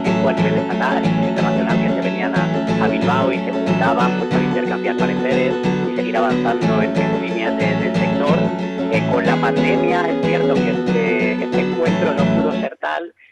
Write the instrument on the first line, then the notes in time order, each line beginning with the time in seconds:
steel-string acoustic guitar
0.04 A2 E3 F#3 A3 C#4 A4
0.24 F#3 A3 C#4 A4
0.37 A2 E3 F#3 A3 C#4 A4
0.57 F#3 A3 C#4 A4
0.70 F#3 A3 C#4 A4
0.89 F#3 A3 C#4 A4
1.03 A2 E3 F#3 A3 C#4 A4
1.23 F#3 A3 C#4 A4
1.36 A2 E3 F#3 A3 C#4 A4
1.56 F#3 A3 C#4 A4
1.69 A2 E3 F#3 A3 C#4 A4
1.88 F#3 A3 C#4 A4
2.02 F#3 A3 C#4 A4
2.22 F#3 A3 C#4 A4
2.34 A2 E3 F#3 A3 C#4 A4
2.54 F#3 A3 C#4 A4
2.67 A2 E3 F#3 A3 C#4 A4
2.87 F#3 A3 C#4 A4
3.01 A2 E3 F#3 A3 C#4 A4
3.20 F#3 A3 C#4 A4
3.34 F#3 A3 C#4 A4
3.53 F#3 A3 C#4 A4
3.66 A2 E3 F#3 A3 C#4 A4
3.85 F#3 A3 C#4 A4
3.99 D3 F#3 B3 F#4 A4
4.19 B3 F#4 A4
4.31 D3 F#3 B3 F#4 A4
4.51 F#4 A4
4.55 B3
4.65 F#3 B3 F#4 A4
4.84 B3 F#4 A4
4.98 D3 F#3 B3 F#4 A4
5.16 B3 F#4 A4
5.31 D3 F#3 B3 F#4 A4
5.50 B3 F#4 A4
5.63 D3 F#3 B3 F#4 A4
5.83 B3 F#4 A4
5.96 F#3 B3 F#4 A4
6.15 B3 F#4 A4
6.29 D3 F#3 B3 F#4 A4
6.48 B3 F#4 A4
6.61 A2 E3 F#3 A3 C#4 A4
6.81 F#3 A3 C#4 A4
6.95 A2 E3 F#3 A3 C#4 A4
7.13 F#3 A3 C#4 A4
7.27 F#3 A3 C#4 A4
7.45 F#3 A3 C#4 A4
7.59 A2 E3 F#3 A3 C#4 A4
7.80 F#3 A3 C#4 A4
7.94 A2 E3 F#3 A3 C#4 A4
8.12 F#3 A3 C#4 A4
8.26 A2 E3 F#3 A3 C#4 A4
8.44 F#3 A3 C#4 A4
8.59 F#3 A3 C#4 A4
8.78 F#3 A3 C#4 A4
8.93 A2 E3 F#3 A3 C#4 A4
9.11 F#3 A3 C#4 A4
9.25 E3 G#3 B3 C#4 G#4
9.43 B3 C#4 G#4
9.56 E3 G#3 B3 C#4 G#4
9.74 B3 C#4 G#4
9.88 G#3 B3 C#4 G#4
10.08 B3 C#4 G#4
10.23 E3 G#3 B3 C#4 G#4
10.41 B3 C#4 G#4
10.55 D3 F#3 B3 F#4 A4
10.73 B3 F#4 A4
10.86 D3 F#3 B3 F#4 A4
11.06 B3 F#4 A4
11.19 F#3 B3 F#4 A4
11.38 B3 F#4 A4
11.52 D3 F#3 B3 F#4 A4
11.71 B3 F#4 A4
11.85 A2 E3 F#3 A3 C#4 A4
12.04 F#3 A3 C#4 A4
12.17 A2 E3 F#3 A3 C#4 A4
12.37 F#3 A3 C#4 A4
12.51 F#3 A3 C#4 A4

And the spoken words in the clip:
circo a nivel estatal, incluso internacional, que se venían a, Bilbao y se juntaban pues para intercambiar pareceres y seguir avanzando en, líneas de, del sector eh, con la pandemia es cierto que ese, encuentro no pudo ser tal